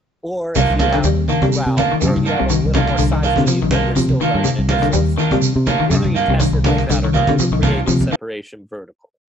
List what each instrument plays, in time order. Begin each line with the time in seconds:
0.55 fingered electric bass C2, clean electric guitar C3 D#3 A#3 D4 F4, cajon bass, high conga, shekere
0.70 fingered electric bass C2
0.79 clean electric guitar D#3 A#3 D4 F4, cajon slap, high conga, shekere
0.93 clean electric guitar D3, cajon slap
1.04 fingered electric bass D#2, clean electric guitar G3, cajon bass, cajon slap, high conga, shekere
1.17 cajon slap
1.28 clean electric guitar D#3 A#3 D4, muted clean electric guitar stroke, high conga, shekere
1.42 fingered electric bass C3, clean electric guitar G3, cajon bass, high conga
1.52 cajon slap, high conga, shekere
1.66 fingered electric bass C3, cajon slap
1.76 clean electric guitar A#3 D4 F4, muted clean electric guitar stroke, cajon bass, cajon slap, high conga, shekere
1.90 clean electric guitar D#3, muted fingered electric bass stroke, cajon slap
2.01 fingered electric bass G2, clean electric guitar C3, high conga, shekere
2.16 high conga
2.25 clean electric guitar D#3 A#3 D4 F4, cajon slap, shekere
2.40 fingered electric bass C2, clean electric guitar C3
2.50 clean electric guitar D#3, cajon bass, high conga, shekere
2.63 fingered electric bass C2, cajon slap
2.74 clean electric guitar D3 D#3 A#3 D4 F4, cajon slap, high conga, shekere
2.87 clean electric guitar A#3 D4 F4, cajon slap
2.98 fingered electric bass C2, clean electric guitar D3, cajon bass, cajon slap, high conga, shekere
3.13 clean electric guitar D#3
3.23 clean electric guitar D#3 A#3 D4 F4, cajon bass, shekere
3.36 fingered electric bass C3, clean electric guitar D3, cajon bass, high conga
3.47 clean electric guitar F3, high conga, shekere
3.61 fingered electric bass C2, clean electric guitar D#3, cajon slap
3.71 clean electric guitar D#3 A#3 D4 F4, cajon bass, high conga, shekere
3.86 cajon slap
3.96 fingered electric bass C3, clean electric guitar F3, high conga, shekere
4.09 high conga
4.21 clean electric guitar D#3 A#3 D4 F4, muted fingered electric bass stroke, shekere
4.34 fingered electric bass G2, clean electric guitar A#3 D4
4.44 clean electric guitar C3, cajon bass, high conga, shekere
4.59 fingered electric bass C2
4.69 clean electric guitar D#3 A#3 F4, muted clean electric guitar stroke, cajon slap, high conga, shekere
4.82 clean electric guitar D3, cajon slap
4.93 fingered electric bass D#2, clean electric guitar G3, cajon bass, cajon slap, high conga, shekere
5.18 clean electric guitar D#3 A#3 D4 F4, shekere
5.31 fingered electric bass C3, clean electric guitar G3, cajon bass, high conga
5.42 cajon slap, high conga, shekere
5.56 fingered electric bass C3
5.66 clean electric guitar D#3 A#3 D4 F4, cajon bass, cajon slap, high conga, shekere
5.80 clean electric guitar D#3, muted fingered electric bass stroke
5.90 fingered electric bass G2, clean electric guitar C3, cajon slap, high conga, shekere
6.04 high conga
6.15 clean electric guitar D#3 A#3 D4 F4, cajon slap, shekere
6.28 fingered electric bass C2, clean electric guitar C3
6.40 clean electric guitar D#3, cajon bass, high conga, shekere
6.53 fingered electric bass C2, cajon slap
6.64 clean electric guitar D3 D#3 A#3 D4, cajon slap, high conga, shekere
6.78 cajon slap
6.89 fingered electric bass C2, clean electric guitar D3, cajon bass, cajon slap, high conga, shekere
7.05 clean electric guitar D#3
7.13 clean electric guitar D#3 A#3 F4, cajon bass, high conga, shekere
7.27 fingered electric bass C3, clean electric guitar D3, cajon bass, high conga
7.39 clean electric guitar F3, cajon slap, high conga, shekere
7.51 fingered electric bass C2, clean electric guitar D#3
7.62 clean electric guitar D#3 A#3 D4 F4, cajon bass, cajon slap, high conga, shekere
7.77 cajon slap
7.87 fingered electric bass C3, clean electric guitar F3, cajon slap, high conga, shekere
8.01 high conga
8.11 clean electric guitar D#3 A#3 D4 F4, muted fingered electric bass stroke, shekere